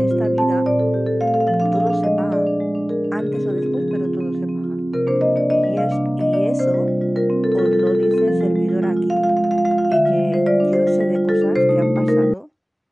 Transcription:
Already playing: A#2 C5
0.11 F4
0.25 C5
0.38 C4 A5
0.52 C5
0.66 A#2 D5
0.79 A4
0.94 G4
1.07 A4
1.21 A3 F5
1.27 F5
1.34 A4 F5
1.40 F5
1.47 F3 F5
1.54 F5
1.60 D4 F5
1.66 F5
1.73 G#4 F5
1.80 F5
1.87 D4 F5
1.93 F5
2.03 G#3 D#5
2.18 D4
2.32 G#4 D5
2.47 D4
2.60 G#3
2.75 D4
2.89 G#4 A#4
3.04 D4
3.19 C#3 G#4
3.27 G#4
3.34 C4 G#4
3.43 G#4
3.49 F4 G#4
3.58 G#4
3.63 C4 G#4
3.73 F3 G#4
3.80 G#4
3.88 C4 G#4
3.96 G#4
4.05 F4
4.20 C4
4.35 F3
4.49 C4
4.64 F4
4.79 C4
4.93 C3 A#4
5.07 A#3 D4 C5
5.21 A#3 D#5
5.36 A#3 D4 D5
5.50 A#3 D4 D#5
5.64 G3
5.77 C3 F5
5.91 A#3 D4
6.06 A#3
6.20 A#3 D4 D#5
6.33 A#3 D4 D5
6.46 C4
6.59 C3 C5
6.74 G3 F4
6.88 G3
7.01 G3 F4
7.16 G3 F4 A#4
7.30 C4
7.44 A4
7.52 A4
7.58 G3 F4 A4
7.66 A4
7.72 G3 A4
7.79 A4
7.86 G3 F4 A4
7.95 A4
8.00 G3 F4 A4
8.11 C4 A4
8.18 A4
8.28 F3
8.41 G#3 F4
8.55 G#3
8.69 G#3 F4
8.82 G#3 F4
8.97 F4
9.10 F5
9.17 F5
9.23 G#3 F4 F5
9.29 F5
9.37 G#3 F5
9.44 F5
9.51 G#3 F4 F5
9.58 F5
9.65 G#3 F4 F5
9.71 F5
9.78 F4 F5
9.85 F5
9.92 D3 E5
10.05 G3 F4
10.19 G3
10.32 G3 F4 C5
10.46 G3 F4 D5
10.60 D4
10.73 C5
10.86 G3 F4
11.01 G3
11.15 G3 F4
11.29 G3 F4 A4
11.42 D4
11.55 C3 C5
11.69 A3 D#4
11.82 A3
11.96 A3 D#4
12.08 A3 D#4 A#4
12.22 G3

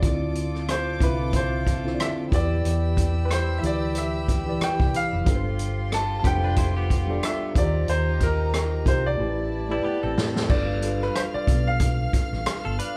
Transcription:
Already playing: D5
0.01 D2 D3 C4 E4 F4 A4 D5 D6, kick, closed hi-hat
0.35 closed hi-hat
0.55 cross-stick
0.69 C5, cross-stick, closed hi-hat
0.99 C2 D3 C4 E4 F4 E5, kick, closed hi-hat
1.03 B4
1.33 C5, kick, closed hi-hat
1.67 kick, closed hi-hat
1.84 D3 C4 E4 F4, cross-stick
1.88 C5
1.94 D5
2.00 E5, cross-stick, closed hi-hat
2.30 E2 E3 E4 G4 B4 D5 B5 E6, kick, closed hi-hat
2.34 D5
2.65 E2, closed hi-hat
2.97 kick, closed hi-hat
3.25 B4
3.31 C5, cross-stick, closed hi-hat
3.59 E3 E4 G4 E5
3.63 D2 B4 D5, closed hi-hat
3.95 E5, closed hi-hat
4.28 kick, closed hi-hat
4.45 E3 E4 G4 B4 D5
4.61 G5, muted fingered electric bass stroke, cross-stick, closed hi-hat
4.80 C2, kick
4.94 F5, closed hi-hat
5.13 F1
5.24 G1 G3 D4 F4 G4 A4 C6, kick, closed hi-hat
5.28 B4
5.35 C5
5.59 closed hi-hat
5.92 A5, cross-stick, closed hi-hat
6.20 G3 D4 A5
6.24 F1 B3 F4 G4 A4 C5 G5, kick, closed hi-hat
6.44 D4 B4
6.56 E4 C5, kick, closed hi-hat
6.77 B3 G4
6.90 kick, closed hi-hat
7.07 G3 D4 F4 A4 D5
7.23 E5, cross-stick, closed hi-hat
7.54 D#2 D#3 D#4 F4 G4 A#5, kick, closed hi-hat
7.58 C5 D5
7.88 D#2 C5, closed hi-hat
8.20 A#4, kick, closed hi-hat
8.54 cross-stick, closed hi-hat
8.85 C2 D#3 D#4 F4 G4 C5, kick, closed hi-hat
8.89 C5
9.06 D5
9.17 A1 A3 E4 G4 B4 D5 A5
9.21 D5
9.69 G3 A3 E4 G4 B4 D5
9.84 B3 G4, muted fingered electric bass stroke
10.03 A1 C4 A4
10.18 A2, snare
10.36 snare
10.48 G1 G3 D4 F4 A4 B4 D5 F5 F6, kick, crash
10.81 G3 D4 F4 A4 B4, closed hi-hat
11.02 B4, cross-stick
11.16 C5, cross-stick, closed hi-hat
11.34 D5, muted fingered electric bass stroke
11.47 B1, kick, closed hi-hat
11.67 F5
11.80 kick, closed hi-hat
12.13 muted fingered electric bass stroke, kick, closed hi-hat
12.33 A1, cross-stick
12.46 muted fingered electric bass stroke, cross-stick, closed hi-hat
12.65 G1 A4
12.79 D4 B4, closed hi-hat

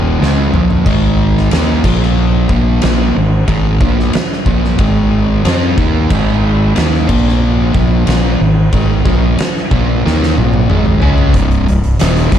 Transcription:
Already playing: D#1 D#2 A#2 D#3
0.20 C#2 C#3 G#3 C#4, snare
0.53 A#1 A#2 F3 A#3, mid tom
0.70 floor tom
0.85 G#1 G#2 D#3 G#3, kick, crash
1.37 snare
1.51 D#2 D#3 A#3 D#4, snare, ride bell
1.84 A#1 A#2 F3 A#3, kick, crash
2.02 snare
2.49 A#1 A#2 F3 A#3, kick
2.82 A#1 A#2 F3 A#3, snare, ride bell
3.16 G#1 G#2 D#3
3.48 G#1 G#2 D#3 G#3, kick, ride bell
3.81 A#1 A#2 F3 A#3, kick
4.00 snare
4.13 muted distorted electric guitar stroke, muted fingered electric bass stroke, snare, ride bell
4.33 snare
4.45 A#1 A#2 F3 A#3, kick
4.64 snare
4.79 G#1 G#2 D#3 G#3, kick, ride bell
5.44 F2 F3 C4 F4, snare, ride bell
5.76 D#2 D#3 A#3 D#4, kick
6.09 G#1 G#2 D#3 G#3, kick, crash
6.74 D#2 D#3 A#3 D#4, snare, ride bell
6.95 snare
7.07 A#1 A#2 F3 A#3, kick, crash
7.28 snare
7.73 A#1 A#2 F3 A#3, kick
8.07 A#1 A#2 F3 A#3, snare, ride bell
8.40 G#1 G#2 D#3
8.73 G#1 G#2 D#3 G#3, kick, ride bell
9.06 A#1 A#2 F3 A#3, kick
9.39 muted fingered electric bass stroke, muted distorted electric guitar stroke, snare, ride bell
9.57 snare
9.71 A#1 A#2 F3 A#3, kick
10.05 D#2 D#3 A#3 D#4, snare
10.23 snare
10.36 A#1 A#2 F3 A#3, high tom
10.53 high tom
10.69 G#1 G#2 D#3 G#3, mid tom
10.86 mid tom
11.01 C#2 C#3 G#3 C#4, floor tom
11.18 floor tom
11.33 C1 C2 G2 C3, kick, closed hi-hat
11.51 closed hi-hat
11.67 C1 C2 G2, closed hi-hat
11.84 closed hi-hat
11.99 D#1 D#2 A#2 D#3, snare, closed hi-hat
12.17 closed hi-hat
12.32 C1 C2 G2 C3, kick, closed hi-hat

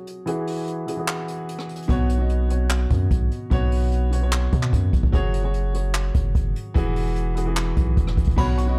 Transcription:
Already playing: F#3 F#4 G#4 C#5
0.07 closed hi-hat
0.26 E3 E4 F#4 G#4, closed hi-hat
0.47 open hi-hat
0.67 closed hi-hat
0.87 E3 E4 F#4 G#4, closed hi-hat
0.97 E3 E4 F#4 G#4
1.08 clap, closed hi-hat
1.28 closed hi-hat
1.49 closed hi-hat
1.59 cross-stick
1.69 closed hi-hat
1.76 closed hi-hat
1.82 closed hi-hat
1.88 B1 B2 B3 F#4 C#5, kick, closed hi-hat
2.09 closed hi-hat
2.18 B2 B3 F#4 D#5
2.29 closed hi-hat
2.49 B2 B3 F#4 C#5, closed hi-hat
2.70 clap, closed hi-hat
2.90 F#2, kick, closed hi-hat
3.11 B1, kick, closed hi-hat
3.31 closed hi-hat
3.50 B1 B2 B3 F#4 C#5, kick, closed hi-hat
3.72 open hi-hat
3.92 closed hi-hat
4.11 B2 B3 F#4 C#5, closed hi-hat
4.21 B2 B3 F#4 C#5
4.32 clap, closed hi-hat
4.52 B2, kick, closed hi-hat
4.63 clap
4.73 F#2, kick, closed hi-hat
4.93 B1, kick, closed hi-hat
5.03 B1, kick
5.12 F#1 F#3 F#4 G#4 C#5, kick, closed hi-hat
5.34 closed hi-hat
5.43 F#3 F#4 G#4 C#5
5.54 closed hi-hat
5.73 F#3 F#4 G#4 C#5, closed hi-hat
5.94 clap, closed hi-hat
6.14 F#1, kick, closed hi-hat
6.35 F#1, kick, closed hi-hat
6.56 closed hi-hat
6.74 E1 E3 E4 F#4 G#4, kick, closed hi-hat
6.96 open hi-hat
7.16 closed hi-hat
7.35 E3 E4 F#4 G#4, closed hi-hat
7.45 E3 E4 F#4 G#4
7.57 clap, closed hi-hat
7.77 B1, kick, closed hi-hat
7.97 E1, kick, closed hi-hat
8.07 cross-stick
8.17 E1, kick, closed hi-hat
8.24 E1, kick, closed hi-hat
8.31 closed hi-hat
8.36 B1 B2 B3 F#4 C#5 B5, kick, crash
8.58 C#6, closed hi-hat
8.67 B2 B3 F#4 D#5

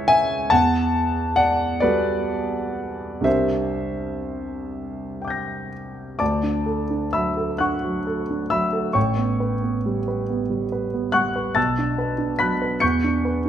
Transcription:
Already playing: C#2 G#3 C#4 E4 B4 C#5 E5 G#5 C#6
0.08 E5 G#5
0.50 E2 F#5 A5
1.36 D5 F#5
1.80 G3 B3 F#4 A4 B4 D5
3.21 C2 G3 D4 G4 A#4 E5
3.25 C5
5.22 G5 D6
5.28 G6 A#6
6.19 D2 D5 A5 D6
6.43 D4
6.66 A4
6.90 D4
7.13 F#3 E5 B5 E6
7.37 A4
7.58 D4 F#5 C#6 F#6
7.84 F#3
8.07 A4
8.30 D4
8.50 F#3 E5 B5 E6
8.73 A4
8.93 A1 C#5 G5 C#6
9.17 B3
9.40 B4
9.63 B3
9.86 G3
10.08 B4
10.30 B3
10.50 G3
10.72 B4
10.94 B3
11.12 G3 F#5 C#6 F#6
11.36 B4
11.55 B1 A5 E6 A6
11.79 D4
11.98 B4
12.18 D4
12.39 F#3 B5 F#6 B6
12.62 B4
12.80 E2 C#6 G6 C#7
13.04 D4
13.25 B4
13.45 D4

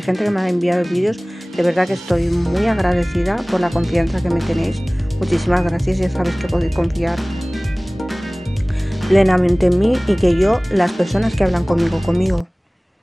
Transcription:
Already playing: G3 C4 D#4 A#4
0.03 C3, closed hi-hat
0.15 G4, snare, closed hi-hat
0.26 A#2 G4, closed hi-hat
0.38 snare, closed hi-hat
0.49 closed hi-hat
0.61 closed hi-hat
0.72 D#4, closed hi-hat
0.84 D#3 D#4, snare, closed hi-hat
0.95 C3, closed hi-hat
1.07 A#2, closed hi-hat
1.18 closed hi-hat, reverse cymbal
1.30 closed hi-hat
1.41 closed hi-hat
1.53 F3, snare, closed hi-hat
1.64 A#3, closed hi-hat
1.76 closed hi-hat
1.87 C3, closed hi-hat
1.99 closed hi-hat
2.10 C2 C3 G3 C4 D#4 A#4, kick, closed hi-hat, crash, sub drop
2.22 closed hi-hat
2.33 closed hi-hat
2.45 C4 D#4 A#4, closed hi-hat
2.56 A#4, snare, clap, closed hi-hat
2.68 F3 A#4, closed hi-hat
2.79 kick, closed hi-hat
2.91 F4, kick, closed hi-hat
3.02 D#3, closed hi-hat
3.15 kick, closed hi-hat
3.26 A#2, closed hi-hat
3.38 snare, closed hi-hat
3.49 snare, clap, closed hi-hat
3.61 F3, snare, closed hi-hat
3.72 A#1 C4, closed hi-hat
3.84 A#3, snare, closed hi-hat
3.95 C2 D#3, kick, closed hi-hat
4.07 snare, closed hi-hat
4.18 A#2, closed hi-hat
4.30 G1 C4 D#4 A#4, closed hi-hat
4.41 snare, clap, closed hi-hat
4.53 F3, snare, closed hi-hat
4.64 closed hi-hat
4.76 A#3, closed hi-hat
4.87 kick, closed hi-hat
5.00 kick, closed hi-hat
5.10 G1, closed hi-hat
5.23 snare, closed hi-hat
5.33 G3, snare, clap, closed hi-hat
5.45 C3, kick, closed hi-hat
5.56 D#3, closed hi-hat
5.69 C3, closed hi-hat
5.79 C2 C3, kick, closed hi-hat
5.92 closed hi-hat
6.03 closed hi-hat
6.15 C4 D#4 A#4, closed hi-hat
6.26 A#4, snare, clap, closed hi-hat
6.38 F3 A#4, closed hi-hat
6.49 D2, kick, closed hi-hat
6.61 kick, closed hi-hat
6.72 D#3, closed hi-hat
6.84 kick, closed hi-hat
6.95 C2 A#2, closed hi-hat
7.07 snare, closed hi-hat
7.18 snare, clap, closed hi-hat
7.30 F3, snare, closed hi-hat
7.41 C4, closed hi-hat
7.53 A#3 G4, snare, closed hi-hat
7.64 D#3 G4, kick, closed hi-hat
7.77 snare, closed hi-hat
7.87 A#2, closed hi-hat
8.00 C4 D#4 A#4, closed hi-hat
8.10 D#4, snare, clap, closed hi-hat
8.22 F3 D#4, snare, closed hi-hat
8.33 closed hi-hat
8.45 G1 A#3, closed hi-hat
8.56 kick, closed hi-hat
8.69 kick, closed hi-hat
8.79 closed hi-hat
8.92 snare, closed hi-hat
9.03 G3, snare, clap, closed hi-hat
9.15 C3, kick, closed hi-hat
9.26 D#3, closed hi-hat
9.38 C3, closed hi-hat
9.48 C2 C3 A4, kick, closed hi-hat
9.61 closed hi-hat
9.72 closed hi-hat
9.84 C4 D#4 A#4, closed hi-hat
9.95 A#4, snare, clap, closed hi-hat
10.07 F3 A#4, closed hi-hat
10.18 kick, closed hi-hat
10.30 F4, kick, closed hi-hat
10.41 D#3, closed hi-hat
10.53 kick, closed hi-hat
10.64 A#2, closed hi-hat
10.76 snare, closed hi-hat
10.87 snare, clap, closed hi-hat
10.99 F3, snare, closed hi-hat
11.10 A#1 C4, closed hi-hat
11.22 A#3, snare, closed hi-hat
11.33 C2 D#3, kick, closed hi-hat
11.45 snare, closed hi-hat
11.56 A#2, closed hi-hat
11.68 G1 C4 D#4 A#4, closed hi-hat
11.79 snare, clap, closed hi-hat
11.92 F3, snare, closed hi-hat
12.03 closed hi-hat
12.15 A#3, closed hi-hat
12.26 kick, closed hi-hat

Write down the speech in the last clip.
gente que me ha enviado vídeos. De verdad que estoy muy agradecida por la confianza que me tenéis. Muchísimas gracias. Ya sabéis que podéis confiar plenamente en mí y que yo, las personas que hablan conmigo, conmigo,